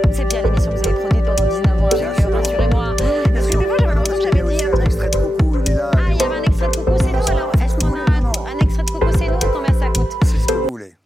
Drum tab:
HH |-x-x-x-x|-x-x-x-x|-x-x-x-x|-x-x-x-x|
BD |o-o-o-o-|o-o-o-o-|o-o-o-o-|o-o-o-o-|

HH |-x-x-x-x|
BD |o-o-o-o-|